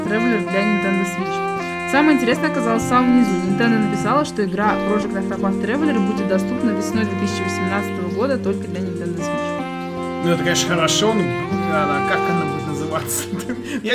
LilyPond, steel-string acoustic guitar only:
\new Staff \with { instrumentName = "Steel-string acoustic guitar" } { \time 6/8 \key g \minor \tempo 4. = 52 << { r4 c'8 f'8 c'8 c'8 | r4 d'16 f'4.~ f'16 | <g bes f' bes'>4 bes8 f'8 bes8 f'8 | r4 bes8 bes8 bes8 f'8 |
r4 f'2 | <g bes f'>4 bes8 f'8 bes8 f'8 | } \\ { f8 c'8 r2 | f8 d'4 d8 ees8 f8 | g,8 g2~ g8 | g,8 g2~ g8 |
f8 c'4 d8 ees8 f8 | g,8 g2~ g8 | } >> }